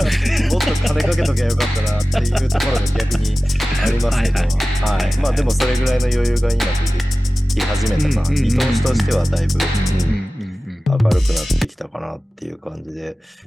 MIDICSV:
0, 0, Header, 1, 3, 480
1, 0, Start_track
1, 0, Tempo, 500000
1, 1068, Time_signature, 4, 2, 24, 8
1, 11180, End_track
2, 0, Start_track
2, 0, Title_t, "Analog synth bass"
2, 0, Program_c, 0, 38
2, 0, Note_on_c, 0, 30, 83
2, 2965, Note_off_c, 0, 30, 0
2, 2989, Note_on_c, 0, 30, 88
2, 9709, Note_off_c, 0, 30, 0
2, 10669, Note_on_c, 0, 30, 97
2, 10753, Note_off_c, 0, 30, 0
2, 11036, Note_on_c, 0, 28, 96
2, 11110, Note_off_c, 0, 28, 0
2, 11180, End_track
3, 0, Start_track
3, 0, Title_t, "Drums"
3, 2, Note_on_c, 9, 82, 46
3, 98, Note_off_c, 9, 82, 0
3, 114, Note_on_c, 9, 82, 49
3, 210, Note_off_c, 9, 82, 0
3, 243, Note_on_c, 9, 82, 51
3, 339, Note_off_c, 9, 82, 0
3, 353, Note_on_c, 9, 82, 51
3, 449, Note_off_c, 9, 82, 0
3, 483, Note_on_c, 9, 82, 51
3, 579, Note_off_c, 9, 82, 0
3, 593, Note_on_c, 9, 26, 98
3, 593, Note_on_c, 9, 39, 87
3, 594, Note_on_c, 9, 82, 88
3, 689, Note_off_c, 9, 26, 0
3, 689, Note_off_c, 9, 39, 0
3, 690, Note_off_c, 9, 82, 0
3, 722, Note_on_c, 9, 82, 48
3, 818, Note_off_c, 9, 82, 0
3, 833, Note_on_c, 9, 82, 88
3, 929, Note_off_c, 9, 82, 0
3, 960, Note_on_c, 9, 26, 59
3, 962, Note_on_c, 9, 82, 48
3, 1056, Note_off_c, 9, 26, 0
3, 1058, Note_off_c, 9, 82, 0
3, 1074, Note_on_c, 9, 82, 87
3, 1170, Note_off_c, 9, 82, 0
3, 1202, Note_on_c, 9, 82, 49
3, 1298, Note_off_c, 9, 82, 0
3, 1313, Note_on_c, 9, 82, 48
3, 1409, Note_off_c, 9, 82, 0
3, 1441, Note_on_c, 9, 82, 89
3, 1537, Note_off_c, 9, 82, 0
3, 1553, Note_on_c, 9, 26, 98
3, 1553, Note_on_c, 9, 39, 90
3, 1554, Note_on_c, 9, 82, 51
3, 1649, Note_off_c, 9, 26, 0
3, 1649, Note_off_c, 9, 39, 0
3, 1650, Note_off_c, 9, 82, 0
3, 1683, Note_on_c, 9, 82, 50
3, 1779, Note_off_c, 9, 82, 0
3, 1793, Note_on_c, 9, 82, 88
3, 1889, Note_off_c, 9, 82, 0
3, 1921, Note_on_c, 9, 82, 48
3, 2017, Note_off_c, 9, 82, 0
3, 2034, Note_on_c, 9, 82, 47
3, 2130, Note_off_c, 9, 82, 0
3, 2162, Note_on_c, 9, 82, 49
3, 2258, Note_off_c, 9, 82, 0
3, 2273, Note_on_c, 9, 82, 53
3, 2369, Note_off_c, 9, 82, 0
3, 2402, Note_on_c, 9, 82, 50
3, 2498, Note_off_c, 9, 82, 0
3, 2510, Note_on_c, 9, 26, 95
3, 2510, Note_on_c, 9, 39, 91
3, 2511, Note_on_c, 9, 82, 85
3, 2606, Note_off_c, 9, 26, 0
3, 2606, Note_off_c, 9, 39, 0
3, 2607, Note_off_c, 9, 82, 0
3, 2641, Note_on_c, 9, 82, 47
3, 2737, Note_off_c, 9, 82, 0
3, 2750, Note_on_c, 9, 82, 87
3, 2846, Note_off_c, 9, 82, 0
3, 2879, Note_on_c, 9, 26, 54
3, 2880, Note_on_c, 9, 82, 49
3, 2975, Note_off_c, 9, 26, 0
3, 2976, Note_off_c, 9, 82, 0
3, 2988, Note_on_c, 9, 82, 90
3, 3084, Note_off_c, 9, 82, 0
3, 3118, Note_on_c, 9, 82, 51
3, 3214, Note_off_c, 9, 82, 0
3, 3229, Note_on_c, 9, 82, 46
3, 3325, Note_off_c, 9, 82, 0
3, 3356, Note_on_c, 9, 82, 87
3, 3452, Note_off_c, 9, 82, 0
3, 3469, Note_on_c, 9, 26, 94
3, 3469, Note_on_c, 9, 39, 91
3, 3470, Note_on_c, 9, 82, 48
3, 3565, Note_off_c, 9, 26, 0
3, 3565, Note_off_c, 9, 39, 0
3, 3566, Note_off_c, 9, 82, 0
3, 3598, Note_on_c, 9, 82, 50
3, 3694, Note_off_c, 9, 82, 0
3, 3709, Note_on_c, 9, 82, 81
3, 3805, Note_off_c, 9, 82, 0
3, 3839, Note_on_c, 9, 82, 47
3, 3935, Note_off_c, 9, 82, 0
3, 3952, Note_on_c, 9, 82, 48
3, 4048, Note_off_c, 9, 82, 0
3, 4080, Note_on_c, 9, 82, 51
3, 4176, Note_off_c, 9, 82, 0
3, 4191, Note_on_c, 9, 82, 52
3, 4287, Note_off_c, 9, 82, 0
3, 4321, Note_on_c, 9, 82, 48
3, 4417, Note_off_c, 9, 82, 0
3, 4430, Note_on_c, 9, 26, 94
3, 4430, Note_on_c, 9, 39, 95
3, 4431, Note_on_c, 9, 82, 82
3, 4526, Note_off_c, 9, 26, 0
3, 4526, Note_off_c, 9, 39, 0
3, 4527, Note_off_c, 9, 82, 0
3, 4562, Note_on_c, 9, 82, 46
3, 4658, Note_off_c, 9, 82, 0
3, 4670, Note_on_c, 9, 82, 86
3, 4766, Note_off_c, 9, 82, 0
3, 4798, Note_on_c, 9, 26, 55
3, 4799, Note_on_c, 9, 82, 49
3, 4894, Note_off_c, 9, 26, 0
3, 4895, Note_off_c, 9, 82, 0
3, 4912, Note_on_c, 9, 82, 82
3, 5008, Note_off_c, 9, 82, 0
3, 5041, Note_on_c, 9, 82, 49
3, 5137, Note_off_c, 9, 82, 0
3, 5153, Note_on_c, 9, 82, 48
3, 5249, Note_off_c, 9, 82, 0
3, 5280, Note_on_c, 9, 82, 87
3, 5376, Note_off_c, 9, 82, 0
3, 5390, Note_on_c, 9, 26, 96
3, 5390, Note_on_c, 9, 39, 97
3, 5391, Note_on_c, 9, 82, 47
3, 5486, Note_off_c, 9, 26, 0
3, 5486, Note_off_c, 9, 39, 0
3, 5487, Note_off_c, 9, 82, 0
3, 5519, Note_on_c, 9, 82, 46
3, 5615, Note_off_c, 9, 82, 0
3, 5631, Note_on_c, 9, 82, 81
3, 5727, Note_off_c, 9, 82, 0
3, 5761, Note_on_c, 9, 82, 47
3, 5857, Note_off_c, 9, 82, 0
3, 5871, Note_on_c, 9, 82, 45
3, 5967, Note_off_c, 9, 82, 0
3, 6000, Note_on_c, 9, 82, 46
3, 6096, Note_off_c, 9, 82, 0
3, 6110, Note_on_c, 9, 82, 47
3, 6206, Note_off_c, 9, 82, 0
3, 6240, Note_on_c, 9, 82, 48
3, 6336, Note_off_c, 9, 82, 0
3, 6349, Note_on_c, 9, 26, 95
3, 6349, Note_on_c, 9, 39, 94
3, 6350, Note_on_c, 9, 82, 84
3, 6445, Note_off_c, 9, 26, 0
3, 6445, Note_off_c, 9, 39, 0
3, 6446, Note_off_c, 9, 82, 0
3, 6479, Note_on_c, 9, 82, 45
3, 6575, Note_off_c, 9, 82, 0
3, 6590, Note_on_c, 9, 82, 81
3, 6686, Note_off_c, 9, 82, 0
3, 6718, Note_on_c, 9, 26, 52
3, 6719, Note_on_c, 9, 82, 47
3, 6814, Note_off_c, 9, 26, 0
3, 6815, Note_off_c, 9, 82, 0
3, 6829, Note_on_c, 9, 82, 86
3, 6925, Note_off_c, 9, 82, 0
3, 6958, Note_on_c, 9, 82, 47
3, 7054, Note_off_c, 9, 82, 0
3, 7069, Note_on_c, 9, 82, 44
3, 7165, Note_off_c, 9, 82, 0
3, 7198, Note_on_c, 9, 82, 82
3, 7294, Note_off_c, 9, 82, 0
3, 7307, Note_on_c, 9, 26, 95
3, 7307, Note_on_c, 9, 39, 99
3, 7308, Note_on_c, 9, 82, 45
3, 7403, Note_off_c, 9, 26, 0
3, 7403, Note_off_c, 9, 39, 0
3, 7404, Note_off_c, 9, 82, 0
3, 7436, Note_on_c, 9, 82, 49
3, 7532, Note_off_c, 9, 82, 0
3, 7548, Note_on_c, 9, 82, 83
3, 7644, Note_off_c, 9, 82, 0
3, 7677, Note_on_c, 9, 82, 47
3, 7773, Note_off_c, 9, 82, 0
3, 7789, Note_on_c, 9, 82, 44
3, 7885, Note_off_c, 9, 82, 0
3, 7918, Note_on_c, 9, 82, 49
3, 8014, Note_off_c, 9, 82, 0
3, 8030, Note_on_c, 9, 82, 48
3, 8126, Note_off_c, 9, 82, 0
3, 8158, Note_on_c, 9, 82, 46
3, 8254, Note_off_c, 9, 82, 0
3, 8269, Note_on_c, 9, 26, 98
3, 8269, Note_on_c, 9, 39, 103
3, 8270, Note_on_c, 9, 82, 83
3, 8365, Note_off_c, 9, 26, 0
3, 8365, Note_off_c, 9, 39, 0
3, 8366, Note_off_c, 9, 82, 0
3, 8398, Note_on_c, 9, 82, 44
3, 8494, Note_off_c, 9, 82, 0
3, 8508, Note_on_c, 9, 82, 77
3, 8604, Note_off_c, 9, 82, 0
3, 8636, Note_on_c, 9, 26, 57
3, 8637, Note_on_c, 9, 82, 48
3, 8732, Note_off_c, 9, 26, 0
3, 8733, Note_off_c, 9, 82, 0
3, 8748, Note_on_c, 9, 82, 85
3, 8844, Note_off_c, 9, 82, 0
3, 8877, Note_on_c, 9, 82, 52
3, 8973, Note_off_c, 9, 82, 0
3, 8990, Note_on_c, 9, 82, 43
3, 9086, Note_off_c, 9, 82, 0
3, 9117, Note_on_c, 9, 82, 82
3, 9213, Note_off_c, 9, 82, 0
3, 9228, Note_on_c, 9, 26, 96
3, 9228, Note_on_c, 9, 39, 99
3, 9229, Note_on_c, 9, 82, 48
3, 9324, Note_off_c, 9, 26, 0
3, 9324, Note_off_c, 9, 39, 0
3, 9325, Note_off_c, 9, 82, 0
3, 9356, Note_on_c, 9, 82, 49
3, 9452, Note_off_c, 9, 82, 0
3, 9468, Note_on_c, 9, 82, 79
3, 9564, Note_off_c, 9, 82, 0
3, 9597, Note_on_c, 9, 82, 43
3, 9693, Note_off_c, 9, 82, 0
3, 10428, Note_on_c, 9, 48, 59
3, 10524, Note_off_c, 9, 48, 0
3, 10558, Note_on_c, 9, 47, 65
3, 10654, Note_off_c, 9, 47, 0
3, 10670, Note_on_c, 9, 36, 126
3, 10671, Note_on_c, 9, 49, 105
3, 10672, Note_on_c, 9, 82, 90
3, 10766, Note_off_c, 9, 36, 0
3, 10767, Note_off_c, 9, 49, 0
3, 10768, Note_off_c, 9, 82, 0
3, 10801, Note_on_c, 9, 82, 54
3, 10897, Note_off_c, 9, 82, 0
3, 10911, Note_on_c, 9, 46, 91
3, 10912, Note_on_c, 9, 82, 50
3, 11007, Note_off_c, 9, 46, 0
3, 11008, Note_off_c, 9, 82, 0
3, 11040, Note_on_c, 9, 82, 95
3, 11136, Note_off_c, 9, 82, 0
3, 11150, Note_on_c, 9, 26, 109
3, 11151, Note_on_c, 9, 36, 114
3, 11180, Note_off_c, 9, 26, 0
3, 11180, Note_off_c, 9, 36, 0
3, 11180, End_track
0, 0, End_of_file